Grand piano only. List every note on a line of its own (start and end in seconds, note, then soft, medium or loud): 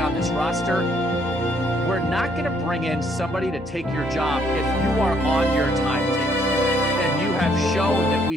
0.00 0.22 G2 soft
0.00 0.22 C4 soft
0.18 1.98 A#1 soft
0.65 1.39 C4 soft
1.12 1.84 F2 soft
1.57 2.29 C4 soft
2.03 2.75 F2 soft
2.47 3.20 C4 soft
2.93 3.66 F2 soft
3.40 3.85 C4 soft
3.85 5.60 C2 medium
4.29 5.01 C4 soft
4.74 5.46 G2 soft
5.19 5.90 C4 soft
5.63 6.35 G2 soft
6.08 6.79 C4 soft
6.53 7.24 G2 soft
6.97 7.41 C4 soft
7.41 8.30 F2 medium
7.86 8.30 C4 soft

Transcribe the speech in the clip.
on this roster. We're not going to bring in somebody to take your job if you are on your timetable and you have shown that we